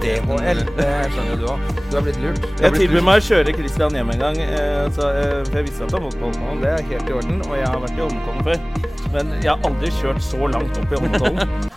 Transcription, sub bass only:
0.02 0.89 G1 loud
0.90 1.99 G1 loud
2.00 2.87 G1 medium
2.88 3.53 G1 loud
3.55 4.42 G1 loud
4.42 5.52 G1 loud
5.53 6.40 D#1 medium
6.41 7.06 D#1 loud
7.07 7.95 D#1 loud
7.95 9.05 D#1 loud
9.05 9.93 G#1 loud
9.94 10.59 G#1 loud
10.61 11.48 G#1 loud
11.49 11.68 G#1 loud

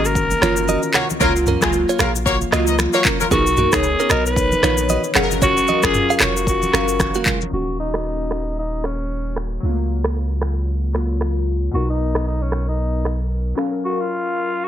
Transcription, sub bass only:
0.00 0.34 G#1 medium
0.42 0.77 F#1 loud
1.21 1.56 C#2 loud
1.62 1.85 C#2 medium
2.00 2.44 A#1 loud
2.52 2.88 C#2 medium
3.31 3.67 B1 loud
3.73 3.95 C#2 medium
4.10 4.55 B1 medium
4.63 4.98 A#1 medium
5.15 5.60 F#1 loud
5.83 6.06 F#1 medium
6.21 6.65 F1 medium
6.73 7.09 F#1 medium
7.52 9.59 D#1 medium
9.63 11.69 C#2 medium
11.73 13.54 B1 medium

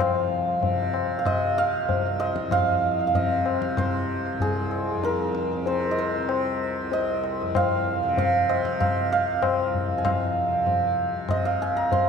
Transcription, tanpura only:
0.00 1.83 C2 medium
0.00 2.47 F2 medium
0.00 0.60 C3 medium
0.60 1.21 C3 medium
1.21 3.09 C3 soft
1.83 4.32 C2 medium
2.47 4.93 F2 medium
3.09 3.71 C3 medium
3.71 5.56 C3 medium
4.33 6.80 C2 medium
4.94 7.41 F2 medium
5.56 6.18 C3 medium
6.18 8.03 C3 medium
6.80 9.26 C2 medium
7.42 9.86 F2 medium
8.03 8.65 C3 medium
8.65 10.48 C3 medium
9.26 11.70 C2 soft
9.86 12.09 F2 medium
10.48 11.09 C3 medium
11.09 12.09 C3 soft
11.71 12.09 C2 medium

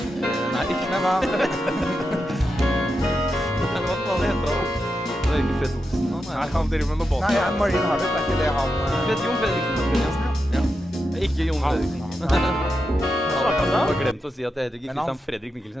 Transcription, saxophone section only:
0.23 0.50 A#3 medium
0.23 0.50 F4 medium
0.23 0.50 G#4 medium
0.23 0.50 C5 medium
0.53 0.61 A#3 medium
0.53 0.61 F4 medium
0.53 0.61 G#4 medium
0.53 0.61 C#5 medium
0.61 0.82 C4 medium
0.61 0.82 G#4 medium
0.61 0.63 D5 medium
0.65 0.83 F4 medium
0.65 0.82 D#5 medium
0.84 1.12 A#3 medium
0.84 1.12 F4 medium
0.84 1.12 G#4 medium
0.84 1.12 C#5 medium
1.26 1.41 G#3 medium
1.26 1.41 C#4 medium
1.26 1.41 F4 medium
1.26 1.41 C5 medium
1.42 1.82 F#3 medium
1.42 1.82 C#4 medium
1.42 1.82 F4 medium
1.42 1.82 A#4 medium
1.83 1.99 A#3 medium
1.83 1.99 F4 medium
1.83 1.99 F#4 medium
1.83 1.99 C#5 medium
2.01 2.30 C#4 medium
2.01 2.30 F#4 medium
2.01 2.29 A#4 medium
2.01 2.30 D#5 medium
2.60 2.87 A#3 medium
2.60 2.86 F4 medium
2.60 2.86 G#4 medium
2.60 2.87 C#5 medium
3.01 3.27 C#4 medium
3.01 3.27 G#4 medium
3.01 3.27 A#4 medium
3.01 3.27 D#5 loud
3.31 3.59 A#3 medium
3.31 3.59 F4 medium
3.31 3.59 G#4 medium
3.31 3.59 C#5 medium
3.60 3.76 G#3 medium
3.60 3.76 C#4 medium
3.60 3.76 F4 medium
3.60 3.76 A#4 medium
3.79 3.88 A#3 medium
3.79 3.88 F4 medium
3.79 3.88 G#4 medium
3.79 3.89 C#5 medium
3.89 4.18 A#3 medium
3.89 4.17 F4 medium
3.89 4.17 G#4 medium
3.89 4.18 C5 medium
4.20 4.47 G#3 medium
4.20 4.48 C#4 medium
4.20 4.48 F4 medium
4.20 4.48 A#4 medium
4.49 4.75 A#3 medium
4.49 4.75 F4 medium
4.49 4.75 G#4 medium
4.49 4.76 C#5 medium
4.78 5.06 A#3 medium
4.78 5.05 F4 medium
4.78 5.06 G#4 medium
4.78 5.06 C5 medium
5.07 5.23 G#3 medium
5.07 5.23 C#4 medium
5.07 5.23 F4 medium
5.07 5.23 A#4 medium
5.26 5.65 F3 medium
5.26 5.65 A#3 medium
5.26 5.65 C#4 medium
5.26 5.65 G#4 medium
7.33 7.59 A#3 medium
7.33 7.59 D#4 medium
7.33 7.58 F#4 medium
7.33 7.59 C#5 medium
7.73 7.99 C#4 medium
7.73 7.99 F#4 medium
7.73 7.98 A#4 medium
7.73 7.99 D#5 medium
8.02 8.28 A#3 medium
8.02 8.28 D#4 medium
8.02 8.28 F#4 medium
8.02 8.28 C#5 medium
8.30 8.43 F#3 medium
8.30 8.43 C#4 medium
8.30 8.43 D#4 medium
8.30 8.43 A#4 loud
8.45 8.48 C5 medium
8.50 8.59 A#3 medium
8.50 8.59 D#4 medium
8.50 8.59 F#4 medium
8.50 8.59 C#5 medium
8.61 8.89 A#3 medium
8.61 8.89 D#4 medium
8.61 8.89 F#4 medium
8.61 8.89 C5 medium
8.89 9.16 F#3 medium
8.89 9.16 C#4 medium
8.89 9.16 D#4 medium
8.89 9.16 A#4 medium
9.19 9.47 A#3 medium
9.19 9.47 D#4 medium
9.19 9.47 F#4 medium
9.19 9.47 C#5 medium
9.48 9.76 A#3 medium
9.48 9.76 F4 medium
9.48 9.77 G#4 medium
9.48 9.77 C5 medium
9.78 9.95 G#3 medium
9.78 9.95 C#4 medium
9.78 9.95 F4 medium
9.78 9.95 A#4 medium
9.95 10.35 F3 medium
9.95 10.35 A#3 medium
9.95 10.35 C#4 medium
9.95 10.35 G#4 medium
12.33 12.59 F3 medium
12.33 12.59 C4 medium
12.33 12.59 D#4 medium
12.33 12.59 A4 medium
12.61 12.89 A3 medium
12.61 12.89 D#4 medium
12.61 12.89 F4 medium
12.61 12.89 C5 medium
13.01 13.45 A#3 medium
13.01 13.45 D#4 medium
13.01 13.45 F#4 medium
13.01 13.45 C#5 loud
13.48 13.59 C#4 medium
13.48 13.59 F#4 medium
13.48 13.59 A#4 medium
13.48 13.59 D#5 loud
13.60 13.89 A#3 medium
13.60 13.89 D#4 medium
13.60 13.89 F#4 medium
13.60 13.89 C#5 medium
13.89 14.11 F#3 medium
13.89 14.11 C#4 medium
13.89 14.11 D#4 medium
13.89 14.11 A#4 medium

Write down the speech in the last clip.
eh, Nei, ikke Men hva nei, Hva faen heter han, da? Han er ikke Fred Olsen. Han er Nei, han driver med noe båt. Nei, ja, Marine Harvest, er ikke det han uh, Fred, Jon Fredriksen. Fredriksen, ja. ja. Ikke Jon Han- Fredriksen. Han, nei, han slakka seg bare glemt å si at jeg heter ikke han- Christian Fredrik Mikkelsen.